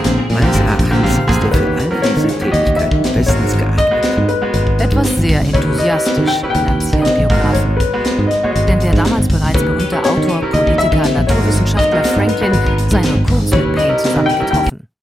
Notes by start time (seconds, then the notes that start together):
Already playing: D3 A#3 C4 G#4
0.04 A#1, muted clean electric guitar stroke, snare, closed hi-hat
0.17 C4 D4 G#4
0.29 A#2 F3 C4 D4 G#4, open hi-hat
0.42 D3 A#3 C4 G4, muted clean electric guitar stroke, kick
0.54 G#1 F3 C4 D4 G#4, closed hi-hat
0.66 muted clean electric guitar stroke, snare, closed hi-hat
0.78 A#1, muted clean electric guitar stroke, kick, closed hi-hat
0.90 D3 A#3 C4 G4, snare, closed hi-hat
1.02 A#1 F3 C4 D4 G#4 F5, snare
1.15 muted clean electric guitar stroke, mid tom
1.27 A#1 D3 A#3 C4 G#4 C6, muted clean electric guitar stroke, kick
1.42 muted fretless electric bass stroke, floor tom
1.51 D#2 E3 B3 C#4 G4 B4, kick, closed hi-hat
1.80 closed hi-hat
1.90 E3 B3 C#4 A#4
2.02 C#5, snare, closed hi-hat
2.17 D#3
2.29 snare, closed hi-hat
2.41 E3 B3 C#4 G4, muted fretless electric bass stroke
2.52 D#2 D#5, closed hi-hat
2.67 kick
2.76 E5, closed hi-hat
2.91 D#3, kick
3.04 snare, closed hi-hat
3.16 A#1
3.26 G#1 G#3 B3 F#4 A#4 C#5, kick, open hi-hat
3.42 G#2
3.53 G#1, closed hi-hat
3.78 D#5, kick, closed hi-hat
3.91 G#3 B3 F#4 B4
4.03 snare, closed hi-hat
4.17 G#2
4.28 B4, closed hi-hat
4.42 G#3 B3 F#4 B4, muted fretless electric bass stroke
4.54 G#1 B4, closed hi-hat
4.67 kick
4.79 closed hi-hat
4.92 G#2, kick
5.04 snare, closed hi-hat
5.17 G#1
5.29 G#1, kick, open hi-hat
5.42 C#2, snare
5.53 D#2 G3 C#4 E4 B4 C#5, kick, closed hi-hat
5.78 D#5, closed hi-hat
5.92 G3 C#4 E4 B4
6.05 snare, closed hi-hat
6.18 D#3
6.27 G5, closed hi-hat
6.43 G3 C#4 E4 B4, muted fretless electric bass stroke
6.50 G5
6.55 D#2, closed hi-hat
6.68 kick
6.80 closed hi-hat
6.93 D#3, kick
7.02 D#5, closed hi-hat
7.06 snare
7.18 A#1
7.30 G#1 G#3 B3 F#4 A#4, kick, open hi-hat
7.43 G#2
7.53 G#1 C#5, closed hi-hat
7.77 B4, kick, closed hi-hat
7.93 G#3 B3 F#4 B4
8.05 snare, closed hi-hat
8.19 G#2
8.27 D#5
8.31 snare, closed hi-hat
8.43 G#3 B3 F#4 C#5, muted fretless electric bass stroke
8.51 D#5
8.56 G#1, closed hi-hat
8.68 kick
8.80 closed hi-hat
8.93 G#2, kick, snare
9.05 snare, closed hi-hat
9.18 G#1
9.30 G#1, kick, open hi-hat
9.43 C#2, snare
9.54 D#2 E3 G3 B3 C#4 E4 G4 B4, kick, closed hi-hat
9.67 muted clean electric guitar stroke
9.79 E3 B3 C#4 G4, closed hi-hat
9.92 G3 C#4 E4 C#5, muted clean electric guitar stroke
10.04 C#5, snare, closed hi-hat
10.17 D#3, muted clean electric guitar stroke
10.27 E3 B3 C#4 G4, closed hi-hat
10.41 G3 C#4 E4 A#4, muted clean electric guitar stroke, muted fretless electric bass stroke
10.53 D#2 D#5, muted clean electric guitar stroke, closed hi-hat
10.66 E3 B3 C#4 G4, kick
10.78 E5, muted clean electric guitar stroke, closed hi-hat
10.91 D#3 B3 C#4 G4, kick
11.03 E3 B3 C#4 G4, snare, closed hi-hat
11.17 A#1, muted clean electric guitar stroke
11.27 G#1 G#3 B3 F#4 A#4 C#5, muted clean electric guitar stroke, kick, open hi-hat
11.43 G#2
11.54 G#1, closed hi-hat
11.66 muted clean electric guitar stroke
11.77 F#3 B3 D#4 A#4 D#5, kick, closed hi-hat
11.91 G#3 B3 F#4 A#4, muted clean electric guitar stroke
12.04 snare, closed hi-hat
12.16 G#2, muted clean electric guitar stroke
12.27 F#3 B3 D#4 A#4 B4, closed hi-hat
12.41 G#3 B3 F#4 B4, muted clean electric guitar stroke, muted fretless electric bass stroke
12.51 G#1 B4, muted clean electric guitar stroke, closed hi-hat
12.66 F#3 B3 D#4 A#4, kick
12.78 muted clean electric guitar stroke, closed hi-hat
12.90 G#2 B3 D#4 A#4, kick
13.03 F#3 B3 D#4 A#4, snare, closed hi-hat
13.15 G#1, muted clean electric guitar stroke
13.28 G#1, muted clean electric guitar stroke, kick, open hi-hat
13.41 G#2
13.51 D#2 G3 C#4 E4 B4 C#5, kick, closed hi-hat
13.65 muted clean electric guitar stroke
13.77 G3 C#4 E4 B4 D#5, closed hi-hat
13.89 G3 C#4 E4 A#4, muted clean electric guitar stroke
14.04 snare, closed hi-hat
14.16 D#3, muted clean electric guitar stroke
14.26 G3 C#4 E4 B4 G5, closed hi-hat
14.30 snare
14.40 G3 C#4 E4 A#4, muted clean electric guitar stroke, muted fretless electric bass stroke
14.51 D#2 G5, muted clean electric guitar stroke, closed hi-hat
14.66 C#4 E4 B4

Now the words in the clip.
meines Erachtens ist er für all diese Tätigkeiten bestens geeignet. Etwas sehr enthusiastisch bilanzieren Biografen. Denn der damals bereits berühmte Autor, Politiker, Naturwissenschaftler Franklin sei nur kurz mit Payne zusammengetroffen.